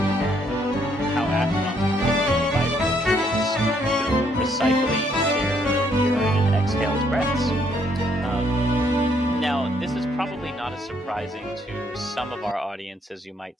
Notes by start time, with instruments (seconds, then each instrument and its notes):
Already playing: lute G2 B3 D4 G4, cello G3, violin section G4 G5
0.10 viola section B3
0.21 double bass section G1, lute G2, cello section G2, cello D3, violin section D4 D5, viola section D4
0.36 viola section B3
0.47 double bass section G1, lute G2, cello section G2, cello B2, violin section B3 B4, viola section D4
0.61 viola section B3
0.72 double bass section G1, lute G2, cello section G2, cello C#3, violin section C#4 C#5, viola section D4
0.88 viola section B3
0.98 double bass section G1, lute G2, cello section G2, cello D3, violin section D4 D5, viola section D4
1.14 viola section B3
1.24 double bass section G1, lute G2, cello section G2, cello E3, violin section E4 E5
1.28 viola section D4
1.40 viola section B3
1.49 double bass section G1, lute G2, cello section G2, cello F#3, viola section D4, violin section F#4 F#5
1.65 viola section B3
1.76 double bass section G1, lute G2, cello section G2, cello G3, viola section D4, violin section G4 G5
1.91 viola section B3
1.98 lute B3 E4 G#4, cello D4
2.02 double bass section E1, lute E2, cello section E2, viola section B3, violin section D5 D6
2.16 viola section G#3
2.27 double bass section E1, lute E2, cello section E2, viola section B3, cello C#4, violin section C#5 C#6
2.43 viola section G#3
2.52 double bass section E1, cello section E2, lute E2, viola section B3, cello D4, violin section D5 D6
2.69 viola section G#3
2.80 double bass section E1, lute E2, cello section E2, viola section B3, cello E4, violin section E5 E6
2.94 viola section G#3
3.01 lute A3 C#4 A4
3.05 double bass section A1, lute A2, cello section A2, viola section E4, cello F#4, violin section F#5 F#6
3.18 viola section C#4, cello E4, violin section E5 E6
3.31 double bass section A1, lute A2, cello section A2, viola section E4
3.45 viola section C#4
3.57 double bass section A1, lute A2, cello section A2, cello D4, viola section E4, violin section D5 D6
3.70 viola section C#4
3.83 double bass section A1, lute A2, cello section A2, cello C#4, viola section E4, violin section C#5 C#6
3.97 viola section C#4
4.04 lute A3 F#4
4.08 lute D2, double bass section D2, cello section D2, cello C4, viola section C4, violin section C5 C6
4.23 viola section D4
4.35 double bass section D2, lute D2, cello section D2, cello B3, viola section C4, violin section B4 B5
4.48 viola section D4
4.60 double bass section D2, lute D2, cello section D2, viola section C4, cello C4, violin section C5 C6
4.73 viola section D4
4.86 double bass section D2, lute D2, cello section D2, viola section C4, cello D4, violin section D5 D6
4.99 viola section D4
5.10 double bass section G1, lute B3 D4 G4, viola section D4, cello E4
5.14 lute G2, cello section G2, violin section E5 E6
5.25 viola section B3, cello D4, violin section D5 D6
5.38 double bass section G1, cello section G2, lute G2, viola section D4
5.51 viola section B3
5.64 double bass section G1, lute G2, cello section G2, cello C#4, viola section D4, violin section C#5 C#6
5.78 viola section B3
5.90 double bass section G1, cello section G2, lute G2, cello B3, viola section D4, violin section B4 B5
6.04 viola section B3
6.13 lute B3 D4 F4
6.17 double bass section G1, lute G2, cello section G2, cello A3, viola section B3, violin section A4 A5
6.43 cello G3, violin section G4 G5
6.68 lute D2, cello section D2, double bass section D2, cello A3, viola section C#4, violin section A4 A5
6.95 cello B3, violin section B4 B5
7.17 lute B3 D4 F#4, cello C#4, violin section C#5
7.21 double bass section F#1, lute F#2, cello section F#2, viola section D4, violin section C#6
7.34 cello B3, violin section B4 B5
7.46 cello A3, violin section A4 A5
7.70 cello section F#2, cello A#3, lute C#4 E4 F#4, viola section E4, violin section A#4 A#5
7.74 double bass section F#1, lute F#2
7.99 cello A#3, violin section A#4 A#5
8.22 cello section B2, lute B3 D4 F#4, cello B3, violin section B4 B5
8.26 double bass section B1, lute B2, viola section D4
8.79 double bass section D2, lute D3, cello section D3
9.32 double bass section F#2, cello section F#3, lute F#3
9.84 double bass section D2, cello section D3, lute D3, cello B3
10.25 cello D4
10.34 double bass section F#1, cello section F#2, lute A3 C#4 F#4, cello C#4, viola section A4, violin section F#5
10.38 lute F#2
10.64 double bass section F#1, cello section F#2, lute F#2, cello E4, viola section A4, violin section F#5
10.89 double bass section F#1, cello section F#2, lute F#2, cello F#4, viola section A4, violin section F#5
11.05 cello C#4
11.15 double bass section F#1, lute F#2, cello section F#2, cello D4, viola section A4, violin section F#5
11.31 cello E4
11.39 double bass section G#1, lute B3 C#4 F4, violin section B4 F5, viola section C#5
11.43 lute G#2, cello section G#2, cello F4
11.67 double bass section G#1, cello section G#2, lute G#2, cello F#4, viola section C#5, violin section F5
11.94 double bass section G#1, cello section G#2, lute G#2, cello G#4, violin section C#5 F5, viola section C#5
12.19 double bass section G#1, cello section G#2, lute G#2, viola section C#5, violin section F5
12.35 cello F#4
12.43 double bass section A1, cello section A2, lute A3 C#4 F#4, cello E4, viola section C#5, violin section F#5
12.47 lute A2